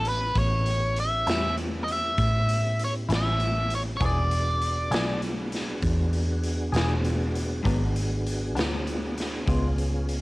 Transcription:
Already playing: fingered electric bass A1, tonewheel organ B3 C#4 E4 G4
0.05 overdriven electric guitar B4, closed hi-hat
0.35 fingered electric bass A1, tonewheel organ B3 C#4 E4 G4, overdriven electric guitar C#5, kick, closed hi-hat
0.66 closed hi-hat
0.96 overdriven electric guitar E5, closed hi-hat
1.27 fingered electric bass E2, clean electric guitar A2 G3 C#4 E4, snare, closed hi-hat
1.57 closed hi-hat
1.84 overdriven electric guitar D#5, closed hi-hat
1.92 overdriven electric guitar E5
2.18 fingered electric bass A2, kick, closed hi-hat
2.49 closed hi-hat
2.79 closed hi-hat
2.84 overdriven electric guitar C#5
3.09 fingered electric bass A1, clean electric guitar A2 G3 C#4 E4, snare, closed hi-hat
3.15 overdriven electric guitar E5
3.40 closed hi-hat
3.70 closed hi-hat
3.75 overdriven electric guitar C#5
3.97 fingered electric bass E1, clean electric guitar E3 B3, overdriven electric guitar C#5, kick, closed hi-hat
4.01 tonewheel organ B3 D4 F#4 G#4, clean electric guitar D4 G#4
4.05 overdriven electric guitar D5
4.31 closed hi-hat
4.61 closed hi-hat
4.90 fingered electric bass B1, clean electric guitar E3 B3 D4 G#4, snare, closed hi-hat
5.22 closed hi-hat
5.52 snare, closed hi-hat
5.82 fingered electric bass E2, kick, closed hi-hat
6.13 closed hi-hat
6.44 closed hi-hat
6.72 fingered electric bass E1, clean electric guitar E3 B3 D4 G#4, snare, closed hi-hat
7.05 closed hi-hat
7.35 closed hi-hat
7.63 fingered electric bass G#1, clean electric guitar G#2 F#3 B3 D4, tonewheel organ B3 D4 F#4 G#4, kick, closed hi-hat
7.96 closed hi-hat
8.27 closed hi-hat
8.55 fingered electric bass D2, clean electric guitar G#2 F#3 B3 D4, snare, closed hi-hat
8.87 closed hi-hat
9.18 snare, closed hi-hat
9.46 fingered electric bass C#2, clean electric guitar C#3 G#3 B3 F4, tonewheel organ B3 C#4 F4 G#4, kick, closed hi-hat
9.78 closed hi-hat
10.09 closed hi-hat

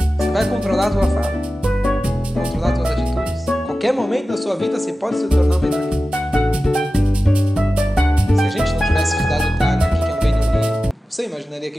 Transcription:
Already playing: steel pan F#5
0.00 upright bass D2, shaker
0.19 nylon-string guitar A3 D4 F#4, steel pan D5, shaker
0.27 steel pan D5
0.35 steel pan D5
0.40 upright bass G1, nylon-string guitar B3 D4 G4, steel pan D5, shaker
0.50 steel pan D5
0.58 steel pan D5, shaker
0.66 steel pan D5
0.71 nylon-string guitar B3 D4 G4, steel pan D5
0.80 steel pan D5, shaker
0.88 upright bass G1, steel pan D5
0.96 steel pan D5
1.01 upright bass D2, nylon-string guitar B3 D4 G4, steel pan D5, shaker
1.11 steel pan D5
1.17 steel pan D5
1.23 steel pan D5, shaker
1.33 nylon-string guitar B3 D4 E4
1.43 shaker
1.63 upright bass G1, steel pan B4, shaker
1.83 nylon-string guitar B3 D4 G4, steel pan C#5, shaker
2.03 upright bass E1, nylon-string guitar B3 E4 G#4, shaker
2.25 shaker
2.35 nylon-string guitar B3 E4 G#4, steel pan D5
2.45 shaker
2.55 upright bass E1
2.65 upright bass B1, nylon-string guitar B3 E4 G#4, steel pan D5
2.85 steel pan E5, shaker
2.96 nylon-string guitar B3 E4 G#4
3.06 shaker
3.17 steel pan E5
3.26 upright bass E2, shaker
3.47 nylon-string guitar B3 E4 G#4, steel pan C#5, shaker
3.67 nylon-string guitar C#4 E4 A4
3.98 nylon-string guitar C#4 E4 F#4
4.28 nylon-string guitar C#4 E4 A4
4.59 nylon-string guitar C#4 E4 A4
5.10 nylon-string guitar C#4 E4 A4
5.31 upright bass D2, nylon-string guitar D4 F#4 A4, shaker
5.42 shaker
5.52 shaker
5.62 upright bass D3, nylon-string guitar D4 F#4 A4
5.72 steel pan E5, shaker
5.82 shaker
5.92 upright bass D2, shaker
6.12 steel pan F#5, shaker
6.33 upright bass A1, nylon-string guitar D4 F#4 A4, steel pan F#5, shaker
6.53 upright bass D3, shaker
6.64 upright bass D3, nylon-string guitar D4 F#4 A4
6.74 steel pan G5, shaker
6.84 shaker
6.94 upright bass G1, nylon-string guitar D4 G4 B4, shaker
7.05 shaker
7.15 shaker
7.25 upright bass G2, nylon-string guitar D4 G4 C#5
7.35 shaker
7.46 shaker
7.56 upright bass G1, steel pan E5, shaker
7.77 steel pan D5, shaker
7.97 upright bass D2, nylon-string guitar D4 G4 B4, steel pan F#5, shaker
8.17 upright bass G2, shaker
8.27 upright bass G2, nylon-string guitar D4 G4 A4, shaker
8.38 steel pan G5, shaker
8.48 shaker
8.58 upright bass E1, nylon-string guitar E4 G#4 B4, steel pan E5, shaker
8.69 shaker
8.78 steel pan G#5, shaker
8.88 upright bass E2, nylon-string guitar E4 G#4 B4, steel pan G#5
8.96 steel pan G#5, shaker
9.03 steel pan G#5
9.09 steel pan G#5, shaker
9.17 upright bass E1, steel pan G#5, shaker
9.25 steel pan G#5
9.39 steel pan G#5, shaker
9.60 upright bass B1, nylon-string guitar E4 G#4 B4, steel pan F#5, shaker
9.80 upright bass E2, steel pan E5, shaker
9.91 upright bass E2, nylon-string guitar E4 G#4 B4, shaker
10.01 steel pan E5, shaker
10.11 steel pan E5, shaker
10.18 upright bass A1, steel pan E5, shaker
10.22 nylon-string guitar E4 A4 C#5, steel pan E5
10.32 steel pan E5, shaker
10.41 steel pan E5, shaker
10.48 steel pan E5
10.53 upright bass A2, nylon-string guitar E4 A4 C#5, steel pan E5
10.62 steel pan E5, shaker
10.69 steel pan E5, shaker
10.83 upright bass A1, shaker

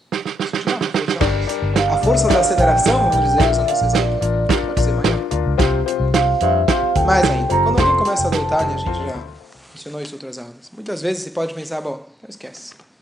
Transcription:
0.12 snare
0.25 snare
0.40 snare
0.53 snare
0.67 snare
0.81 snare
0.94 snare
1.08 snare
1.20 fingered electric bass G1, grand piano G2 D4 G4 A#4 D5, kick, snare, crash
1.47 grand piano D4 G4 A#4 D5, closed hi-hat
1.62 fingered electric bass G1
1.74 grand piano D4 G4 A#4 D5, snare, closed hi-hat
1.78 vibraphone F5
2.01 fingered electric bass C2, grand piano D4 G4 A#4 D5, closed hi-hat
2.06 vibraphone E5
2.28 grand piano D4 G4 A#4 D5, kick, snare, closed hi-hat
2.33 vibraphone F5
2.44 muted fingered electric bass stroke
2.56 fingered electric bass A#1, grand piano D4 G4 A#4 D5, kick, closed hi-hat
2.60 vibraphone G5
2.83 fingered electric bass A1, grand piano D4 G4 A#4 D5, snare, closed hi-hat
3.10 fingered electric bass B1, grand piano D4 G4 A#4 D5, vibraphone G5, closed hi-hat
3.38 fingered electric bass A#1, grand piano A#2 D4 F4 A#4 D5, vibraphone E5, kick, snare, closed hi-hat
3.66 grand piano D4 F4 A#4 D5, vibraphone F5, closed hi-hat
3.81 fingered electric bass A#1
3.93 grand piano D4 F4 A#4 D5, vibraphone D5, snare, closed hi-hat
4.21 fingered electric bass A1, grand piano D4 F4 A#4 D5, closed hi-hat
4.49 grand piano D4 F4 A#4 D5, kick, snare, closed hi-hat
4.63 muted fingered electric bass stroke
4.77 fingered electric bass A#1, grand piano D4 F4 A#4 D5, kick, closed hi-hat
5.04 fingered electric bass A1, grand piano D4 F4 A#4 D5, snare, closed hi-hat
5.31 fingered electric bass D2, grand piano D4 F4 A#4 D5, closed hi-hat
5.46 fingered electric bass C#2
5.58 fingered electric bass C2, grand piano C3 C4 F4 G4 C5, baritone saxophone C3, kick, snare, closed hi-hat
5.86 grand piano C4 F4 G4 C5, closed hi-hat
6.00 fingered electric bass C2
6.14 grand piano C4 F4 G4 C5, vibraphone F5, snare, closed hi-hat
6.34 vibraphone F5
6.40 fingered electric bass F2, baritone saxophone G2, grand piano C4 F4 G4 C5, vibraphone E5, closed hi-hat
6.68 grand piano C4 F4 G4 C5, vibraphone F5, kick, snare, closed hi-hat
6.83 muted fingered electric bass stroke
6.95 fingered electric bass D2, grand piano C4 F4 G4 A4, vibraphone G5, kick, closed hi-hat
7.22 fingered electric bass C2, grand piano C4 F4 G4 A4, snare, closed hi-hat
7.49 fingered electric bass F#1, baritone saxophone F2, grand piano C4 F4 G4 C5, vibraphone A#5, closed hi-hat
7.77 fingered electric bass F1, baritone saxophone F2, grand piano C4 F4 A4 C5, vibraphone C6, kick, snare, closed hi-hat
8.05 grand piano C4 F4 A4 C5, vibraphone G5, closed hi-hat
8.19 fingered electric bass F1
8.31 grand piano C4 F4 A4 C5, vibraphone A5, snare, closed hi-hat
8.59 fingered electric bass F1, baritone saxophone G2, grand piano C4 F4 A4 C5, closed hi-hat
8.86 fingered electric bass F2, clean electric guitar E3 C4, grand piano C4 F4 A4 C5, kick
9.00 clean electric guitar F3 D4
9.14 fingered electric bass D2, clean electric guitar G3 E4, grand piano C4 F4 A4 C5
9.28 clean electric guitar A3 F4
9.40 grand piano C4 F4 A4 C5, muted fingered electric bass stroke
9.55 fingered electric bass C2
9.68 fingered electric bass F2, baritone saxophone F2, grand piano C4 F4 A4 C5, snare
9.82 snare

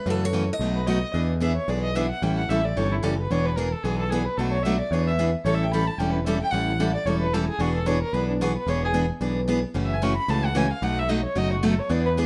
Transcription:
0.06 picked electric bass F#2, steel-string acoustic guitar C#3 E3 A3 C#4 F#4
0.10 steel-string acoustic guitar A4
0.25 steel-string acoustic guitar C#5
0.33 steel-string acoustic guitar C#3 E3 A3 C#4 F#4
0.53 steel-string acoustic guitar D#5
0.59 picked electric bass B1, steel-string acoustic guitar B2 F#3 A3 D#4 F#4
0.75 violin B4
0.87 steel-string acoustic guitar B2 F#3 A3 D#4 F#4, violin D#5
1.14 picked electric bass E2, steel-string acoustic guitar E3 B3 D4 G#4
1.40 steel-string acoustic guitar E3 B3 D4 G#4, violin E5
1.56 violin C#5
1.68 picked electric bass B1, steel-string acoustic guitar E3 B3 D4 G#4, violin D5
1.84 violin D#5
1.95 steel-string acoustic guitar E3 B3 D4 G#4, violin E5
2.09 violin F#5
2.22 picked electric bass A1, steel-string acoustic guitar E3 G3 C#4 E4 A4, violin G5
2.37 violin F#5
2.49 picked electric bass A1, steel-string acoustic guitar E3 G3 C#4 E4 A4, violin E5
2.65 violin D5
2.76 picked electric bass G1, steel-string acoustic guitar E3 G3 C#4 E4 A4, violin C#5
2.91 violin E4
3.03 picked electric bass F#1, steel-string acoustic guitar E3 G3 C#4 E4 A4, violin G4
3.18 violin B4
3.30 picked electric bass E1, steel-string acoustic guitar E3 B3 D4 G#4, violin C#5
3.45 violin B4
3.56 steel-string acoustic guitar E3 B3 D4 G#4, violin A#4
3.72 violin A4
3.83 picked electric bass B1, steel-string acoustic guitar E3 B3 D4 G#4, violin G#4
3.99 violin A4
4.10 steel-string acoustic guitar E3 B3 D4 G#4, violin G#4
4.25 violin B4
4.37 picked electric bass B1, steel-string acoustic guitar B2 F#3 A3 D4 F#4, violin A4
4.52 violin C#5
4.63 steel-string acoustic guitar B2 F#3 A3 D4 F#4, violin E5
4.79 violin D5
4.91 picked electric bass E2, steel-string acoustic guitar E3 B3 D4 G#4, violin C#5
5.07 violin E5
5.19 steel-string acoustic guitar E3 B3 D4 G#4
5.45 picked electric bass A1, steel-string acoustic guitar E3 G3 C#4 E4 A4, violin C#5
5.54 violin E5
5.63 violin G5
5.72 steel-string acoustic guitar E3 G3 C#4 E4 A4, violin B5
5.87 violin A5
5.98 picked electric bass E1, steel-string acoustic guitar E3 G3 C#4 E4 A4, violin G5
6.13 violin B4
6.25 steel-string acoustic guitar E3 G3 C#4 E4 A4, violin E5
6.40 violin G5
6.51 picked electric bass A1, steel-string acoustic guitar E3 G3 C#4 E4 A4, violin F#5
6.80 steel-string acoustic guitar E3 G3 C#4 E4 A4
6.95 violin D5
7.06 picked electric bass E1, steel-string acoustic guitar E3 G3 C#4 E4 A4, violin C#5
7.21 violin B4
7.33 steel-string acoustic guitar E3 G3 C#4 E4 A4, violin A4
7.48 violin G#4
7.59 picked electric bass E1, steel-string acoustic guitar E3 B3 D4 G#4, violin F#4
7.75 violin A4
7.86 steel-string acoustic guitar E3 B3 D4 G#4, violin C#5
8.02 violin A#4
8.13 picked electric bass B1, steel-string acoustic guitar E3 B3 D4 G#4, violin B4
8.29 violin D4
8.41 steel-string acoustic guitar E3 B3 D4 G#4, violin F#4
8.56 violin B4
8.67 picked electric bass E1, steel-string acoustic guitar E3 B3 D4 G#4, violin C#5
8.84 violin G#4
8.94 steel-string acoustic guitar E3 B3 D4 G#4
9.21 picked electric bass B1, steel-string acoustic guitar E3 B3 D4 G#4
9.48 steel-string acoustic guitar E3 B3 D4 G#4
9.74 picked electric bass F#1, steel-string acoustic guitar C#3 E3 A3 C#4 F#4
9.85 violin E5
9.94 violin G#5
10.02 steel-string acoustic guitar C#3 E3 A3 C#4 F#4, violin C#6
10.17 violin B5
10.28 picked electric bass C#2, steel-string acoustic guitar C#3 E3 A3 C#4 F#4, violin A5
10.45 violin F#5
10.55 steel-string acoustic guitar C#3 E3 A3 C#4 F#4, violin G#5
10.72 violin F5
10.82 picked electric bass B1, steel-string acoustic guitar B2 F#3 A3 D#4 F#4, violin F#5
10.99 violin E5
11.09 steel-string acoustic guitar B2 F#3 A3 D#4 F#4, violin D#5
11.25 violin C#5
11.35 picked electric bass F#1, steel-string acoustic guitar B2 F#3 A3 D#4 F#4, violin D#5
11.53 violin F#4
11.63 steel-string acoustic guitar B2 F#3 A3 D#4 F#4, violin A4
11.79 violin C#5
11.89 picked electric bass E2, steel-string acoustic guitar E3 B3 D4 G#4, violin D5
12.05 violin B4
12.17 steel-string acoustic guitar E3 B3 D4 G#4

